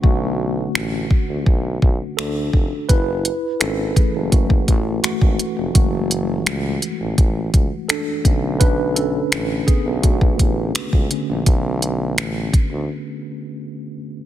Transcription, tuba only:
\new Staff \with { instrumentName = "Tuba" } { \clef bass \time 4/4 \key b \dorian \tempo 4 = 84 b,,4 a,,8 r16 d,16 b,,8 b,,16 r16 d,8 eis,,16 r16 | fis,,8 r8 gis,,8 r16 fis,,8. a,,8 gis,,16 gis,,16 r16 eis,,16 | fis,,4 cis,8 r16 a,,16 a,,8 cis,16 r8. b,,8~ | b,,4 a,,8 r16 b,,8. a,,8 cis,16 cis,16 r16 ais,,16 |
b,,4 a,,8 r16 d,16 r2 | }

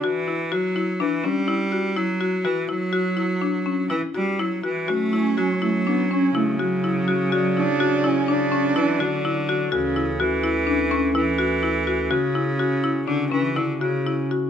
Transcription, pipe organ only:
<<
  \new Staff \with { instrumentName = "Pipe organ" } { \time 5/4 \key d \major \tempo 4 = 124 r1 r4 | r1 r4 | cis'1~ cis'4 | d''1~ d''4 |
cis'1~ cis'4~ | cis'1~ cis'4 | }
  \new Staff \with { instrumentName = "Pipe organ" } { \clef bass \time 5/4 \key d \major r1 r4 | r1 r4 | <fis fis'>1~ <fis fis'>4~ | <fis fis'>1~ <fis fis'>4 |
<d, e a'>1~ <d, e a'>4 | <cis fis'>1~ <cis fis'>4 | }
>>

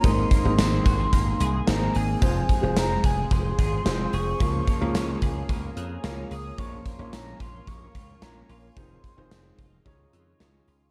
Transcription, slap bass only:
\new Staff \with { instrumentName = "Slap bass" } { \clef bass \time 4/4 \key des \major \tempo 4 = 110 aes,,8 r16 aes,,16 aes,,8 aes,,8 aes,,8 c,8 aes,,8 aes,,8 | f,,8 r16 f,,16 f,,8 f,,8 f,,8 aes,,8 f,,8 f,,8 | des,8 r16 des,16 des,8 des,8 des,8 f,8 des,8 des,8 | bes,,8 r16 bes,,16 bes,,8 bes,,8 bes,,8 des,8 bes,,8 bes,,8 |
f,,8 r16 f,,16 f,,8 f,,8 des,8 f,8 des,8 des,8 | }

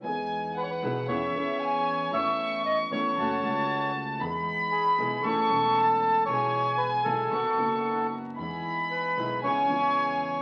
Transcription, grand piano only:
\new Staff \with { instrumentName = "Grand piano" } { \clef bass \time 4/4 \key e \major \tempo 4 = 115 <e, e b dis' gis'>4. <b,, b, e b dis' gis'>8 <e, e b cis' gis'>8 <e, e b cis' gis'>4. | <e, e a cis' a'>4. <e, e a cis' a'>8 <fis, fis a cis' a'>8 <cis, cis fis a cis' a'>4. | <e, e b dis' gis'>4. <b,, b, e b dis' gis'>8 <a,, a, e a cis' gis'>8 <e,, e, e a cis' a'>4. | <b,, b, e gis b gis'>4. <b,, b, e gis b gis'>8 <b,, b, dis fis b fis'>8 <fis,, fis, dis fis b fis'>4. |
<e, e gis b dis' e'>4. <b,, b, dis gis b e'>8 <e, cis e gis e'>8 <e, cis e gis e'>4. | }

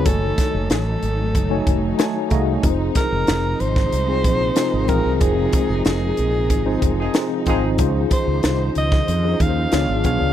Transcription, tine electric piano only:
\new Staff \with { instrumentName = "Tine electric piano" } { \time 4/4 \key f \phrygian \tempo 4 = 93 <a ees' ges' des'' aes''>4.~ <a ees' ges' des'' aes''>16 r8 <a ees' ges' des'' aes''>8. <a ees' ges' des'' aes'' a''>8 <a ees' ges' aes' ees'' f''>8 | <c' ees' f' aes' bes' c''>4.~ <c' ees' f' aes' bes' c''>16 r8 <c' ees' f' aes' c''>8. <c' ees' f' aes' bes'>8 <c' ees' f' aes' bes'>8 | <c' ees' f' ges' aes' c''>4.~ <c' ees' f' ges' aes' c''>16 r8 <c' ees' f' aes' c''>8. <c' ees' f' aes' c''>8 <c' ees' f' aes' c''>8 | <des' ees' f' aes' c''>4.~ <des' ees' f' aes' c''>16 r8 <des' ees' f' aes' c''>8. <ces' d' f' aes' des''>8 <ces' d' f' aes' des''>8 | }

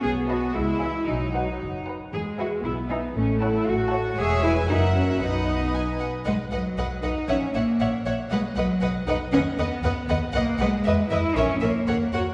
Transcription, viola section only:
\new Staff \with { instrumentName = "Viola section" } { \time 2/4 \key fis \dorian \tempo 4 = 117 b4 gis8 e8 | fis4. r8 | gis4 b4 | a2 |
\key b \major gis4 fis4 | dis'4. r8 | b'8 b'8 b'8 b'8 | cis''8 cis''8 cis''8 cis''8 |
b'8 b'8 b'8 b'8 | b'8 b'8 b'8 b'8 | b'8 b'8 b'8 b'8 | ais'8 ais'8 ais'8 ais'8 | }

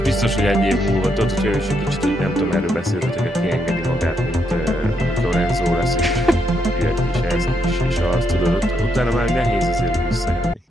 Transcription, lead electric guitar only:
\new Staff \with { instrumentName = "Lead electric guitar" } { \time 4/4 \key f \lydian \tempo 4 = 91 d''8 f''8 e''8 d''8 b'8 a'8 b'8. r16 | r8 d''4 c''2 e''8 | f''4. r4. c''4 | d''4 e''4 f''2 | }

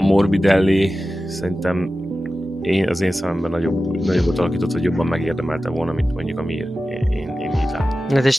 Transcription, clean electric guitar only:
\new Staff \with { instrumentName = "Clean electric guitar" } { \time 4/4 \key e \minor \tempo 4 = 58 <e g'>8 d'8 g'8 c'16 d'16 b8 g'8 d'8 b8 | <b, fis'>8 d'8 fis'8 d'8 a8 fis'8 d'8 a8 | }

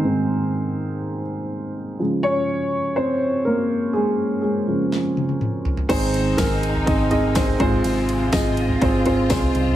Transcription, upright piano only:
<<
  \new Staff \with { instrumentName = "Upright piano" } { \time 4/4 \key aes \major \tempo 4 = 123 <ees ees'>2~ <ees ees'>8 r4. | r8 <des' des''>4. <c' c''>4 <bes bes'>4 | <aes aes'>4 <aes aes'>4 r2 | <c' ees' aes' c''>4 <c' ees' aes' bes'>4 <c' ees' aes' ees''>8 <c' ees' aes' ees''>8 <c' ees' aes' c''>8 <c' f' aes' c''>8~ |
<c' f' aes' c''>4 <c' f' aes' ees''>4 <c' f' aes' c''>8 <c' f' aes' c''>8 <c' f' aes' c''>4 | }
  \new Staff \with { instrumentName = "Upright piano" } { \clef bass \time 4/4 \key aes \major <aes, ees c'>1 | <des f aes>1 | r4. <des f aes>4. r4 | <aes, ees>4. r2 <aes, aes>8~ |
<aes, aes>4 r2. | }
>>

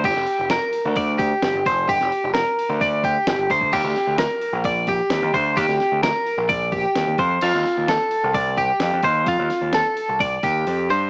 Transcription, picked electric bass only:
\new Staff \with { instrumentName = "Picked electric bass" } { \clef bass \time 4/4 \key g \minor \tempo 4 = 130 g,,16 f,,16 r16 f,,8 r8 d,4~ d,16 g,,16 g,,16 f,,8 | g,,16 f,,16 r16 f,,8 r8 d,4~ d,16 g,,16 g,,16 d,8 | ees,16 d,16 r16 d,8 r8 bes,,4~ bes,,16 ees,16 ees,16 d,8 | ees,16 d,16 r16 d,8 r8 bes,,4~ bes,,16 ees,16 ees,16 f,8 |
f,16 ees,16 r16 ees,8 r8 c,4~ c,16 f,16 f,16 ees,8 | f,16 ees,16 r16 ees,8 r8 c,8. ees,8 f,8 g,8 | }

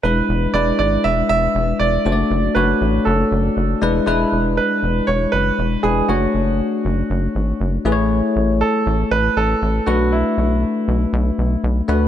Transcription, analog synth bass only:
\new Staff \with { instrumentName = "Analog synth bass" } { \clef bass \time 4/4 \key e \mixolydian \tempo 4 = 119 e,,8 e,,8 e,,8 gis,,8 e,,8 e,,8 e,,8 e,,8 | fis,,8 fis,,8 fis,,8 a,,8 fis,,8 fis,,8 fis,,8 e,,8 | e,,8 e,,8. r16 e,,8 e,,8 fis,,8 e,,8 e,,8 | fis,,8 fis,,8. r16 fis,,8 fis,,8 gis,,8 fis,,8 a,,8~ |
a,,8 a,,8. r16 a,,8 a,,8 a,,8 a,,8 b,,8~ | b,,8 b,,8. r16 b,,8 b,,8 b,,8 b,,8 d,8 | }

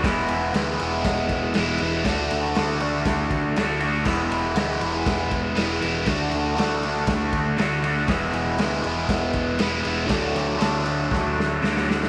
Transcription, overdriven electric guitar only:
\new Staff \with { instrumentName = "Overdriven electric guitar" } { \time 4/4 \key e \mixolydian \tempo 4 = 119 <e gis b e'>4 <e gis b e'>8 <gis b e'>4. <e gis b e'>8 <gis b e'>8 | <d a d' fis'>4 <d a d' fis'>8 <a d' fis'>4. <d a d' fis'>8 <a d' fis'>8 | <e gis b e'>4 <e gis b e'>8 <gis b e'>4. <e gis b e'>8 <gis b e'>8 | <d a d' fis'>4 <d a d' fis'>8 <a d' fis'>4. <d a d' fis'>8 <a d' fis'>8 |
<e gis b e'>4 <e gis b e'>8 <gis b e'>4. <e gis b e'>8 <gis b e'>8 | <d fis a d'>4 <d fis a d'>8 <fis a d'>4. <d fis a d'>8 <fis a d'>8 | }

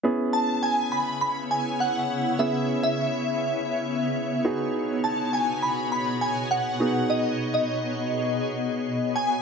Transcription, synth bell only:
\new Staff \with { instrumentName = "Synth bell" } { \time 4/4 \key cis \minor \tempo 4 = 102 r8 a''8 gis''8 b''8 b''8 gis''8 fis''4 | e''8. e''2~ e''8. r8 | r8 a''8 gis''8 b''8 b''8 gis''8 fis''4 | dis''8. dis''2~ dis''8. gis''8 | }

